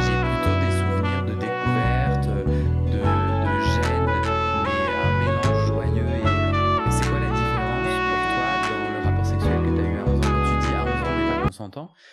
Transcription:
0.00 0.34 B1 medium
0.00 1.44 B2 medium
0.00 2.99 F#3 medium
0.00 3.00 B3 medium
0.00 0.24 D4 medium
0.00 3.01 D4 medium
0.00 0.24 F#4 loud
0.00 3.01 F#4 medium
0.06 0.45 B3 medium
0.23 1.04 D4 medium
0.23 1.02 E4 medium
0.46 1.40 F#2 loud
0.46 0.85 B3 medium
0.65 2.25 F#4 medium
0.86 1.26 B3 medium
1.03 1.19 D4 medium
1.03 1.84 D4 medium
1.27 1.67 B3 medium
1.43 3.14 B2 medium
1.43 2.19 F#4 medium
1.66 1.80 B2 medium
1.66 2.06 B3 medium
1.84 2.01 B1 medium
1.84 2.65 D4 medium
2.06 2.38 C#2 medium
2.06 2.46 B3 medium
2.25 3.48 F#4 medium
2.46 2.60 D2 medium
2.46 2.86 B3 medium
2.64 2.96 E1 medium
2.64 3.14 D4 medium
2.87 3.13 B3 medium
3.01 3.53 F#1 loud
3.01 4.64 F#3 medium
3.01 5.39 A3 medium
3.01 5.39 C#4 medium
3.01 5.40 E4 medium
3.01 3.41 A4 medium
3.06 5.41 G#5 medium
3.27 3.67 C#4 medium
3.45 4.24 E4 medium
3.45 3.87 B4 medium
3.66 5.00 E1 medium
3.66 4.06 C#4 medium
3.84 5.44 A4 medium
3.84 4.06 A4 medium
3.84 clap medium
4.06 4.46 C#4 medium
4.06 4.23 B4 medium
4.24 5.04 E4 medium
4.24 4.67 A4 medium
4.24 clap medium
4.47 4.85 C#4 medium
4.65 6.24 F#3 medium
4.65 4.89 C#5 loud
4.87 5.26 C#4 medium
4.87 5.28 B4 medium
5.04 5.36 F#1 medium
5.04 5.85 E4 medium
5.27 5.65 C#4 medium
5.27 5.66 C#5 medium
5.43 5.76 G#1 loud
5.43 6.20 A3 medium
5.43 6.24 C#4 medium
5.43 6.24 E4 soft
5.43 6.25 G#4 medium
5.43 7.04 A4 medium
5.43 clap medium
5.66 6.06 C#4 medium
5.84 6.16 E1 medium
5.84 6.50 E4 medium
6.07 6.33 C#4 medium
6.21 6.74 F#1 medium
6.21 7.83 F#3 medium
6.21 9.39 A3 medium
6.21 9.39 D4 medium
6.21 9.40 E4 medium
6.26 9.41 F#4 medium
6.26 6.50 E5 loud
6.47 6.86 D4 medium
6.53 6.80 D5 loud
6.64 7.44 E4 medium
6.79 7.05 A4 medium
6.86 8.24 B1 medium
6.86 7.27 D4 medium
7.03 7.33 F#4 medium
7.03 8.63 A4 medium
7.03 clap medium
7.27 7.66 D4 medium
7.27 7.59 A4 medium
7.44 8.24 E4 medium
7.57 9.57 F#4 loud
7.66 8.06 D4 medium
7.84 9.44 F#3 medium
8.06 8.46 D4 medium
8.24 8.88 A1 loud
8.24 9.03 E4 medium
8.46 8.84 D4 medium
8.64 9.53 A4 medium
8.64 clap medium
8.85 9.25 D4 medium
9.03 9.45 F#1 medium
9.03 9.83 E4 medium
9.26 9.66 D4 medium
9.42 9.93 E2 loud
9.42 11.03 E3 medium
9.42 11.49 G#3 medium
9.42 11.49 B3 medium
9.42 11.49 D4 medium
9.47 11.49 F#4 medium
9.67 10.06 B3 medium
9.84 10.64 D4 medium
10.06 11.40 C#2 medium
10.06 10.46 B3 medium
10.24 11.49 G#4 medium
10.24 10.82 G#4 medium
10.24 clap medium
10.46 10.86 B3 medium
10.64 11.44 D4 medium
10.64 clap medium
10.85 11.26 B3 soft
10.85 11.04 F#4 medium
11.03 11.49 E3 loud
11.03 11.45 E4 medium
11.26 11.49 B3 medium
11.44 11.49 D2 medium
11.44 11.49 D4 medium
11.44 11.49 G#4 loud

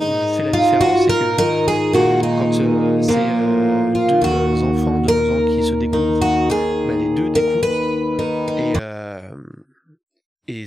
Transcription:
0.00 1.91 G#2 medium
0.00 0.80 D#4 medium
0.53 1.38 F4 medium
0.81 1.09 F#4 loud
1.09 1.37 A#4 loud
1.38 1.92 D#3 medium
1.38 1.66 A#4 loud
1.68 1.94 G#4 medium
1.93 3.07 A#2 medium
1.93 3.08 D#3 soft
1.93 3.09 G#3 soft
1.93 3.09 A#3 soft
1.93 2.22 F#4 medium
2.23 3.09 D#4 medium
3.08 4.23 A#2 medium
3.08 4.20 F3 soft
3.08 4.20 A#3 soft
3.95 4.20 F4 soft
4.22 6.48 D#2 medium
4.22 5.08 F#4 medium
5.08 6.21 A#4 loud
5.93 8.18 D#3 soft
6.22 6.50 F#4 medium
6.50 8.74 D#2 medium
6.50 7.35 G#4 medium
7.35 7.62 A#4 medium
7.63 8.75 B4 loud
8.19 8.75 D#3 medium
8.48 8.72 D#4 soft
8.75 8.79 F2 medium

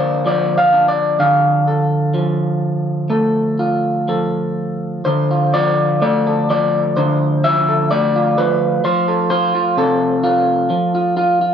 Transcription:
0.00 1.19 D3 medium
0.00 0.25 F3 medium
0.00 1.20 A#3 soft
0.00 0.72 C5 medium
0.00 0.26 D5 medium
0.26 2.13 F3 medium
0.26 0.57 D5 medium
0.58 0.88 F5 medium
0.73 1.67 D4 soft
0.88 1.19 D5 medium
1.20 5.00 D3 medium
1.20 5.06 F5 medium
1.68 3.09 A4 soft
2.14 4.07 F3 medium
3.10 5.00 A3 medium
3.10 4.08 A4 soft
3.59 5.00 F4 soft
4.08 5.53 F3 medium
4.08 5.01 A4 soft
5.05 6.96 D3 medium
5.05 6.25 C5 medium
5.31 8.15 F4 soft
5.54 6.49 F3 medium
5.54 6.01 D5 medium
6.02 7.92 A3 medium
6.02 6.49 D5 medium
6.27 6.96 A4 soft
6.50 7.43 F3 medium
6.50 7.44 D5 medium
6.97 8.79 D3 medium
6.97 7.67 C5 medium
7.44 8.37 F3 medium
7.44 7.90 E5 loud
7.69 8.38 A4 soft
7.91 11.42 A3 medium
7.91 8.84 D5 medium
8.16 8.79 F4 soft
8.38 8.83 F3 medium
8.38 8.84 B4 medium
8.84 10.69 F3 medium
8.84 9.29 C5 medium
9.08 9.78 A4 soft
9.30 9.54 F4 medium
9.30 10.70 C5 medium
9.55 10.22 F4 soft
9.77 10.70 C3 medium
9.77 11.54 A4 medium
10.24 10.93 F4 medium
10.70 11.54 F3 medium
10.95 11.16 F4 soft
11.17 11.40 F4 medium
11.41 11.54 F4 soft

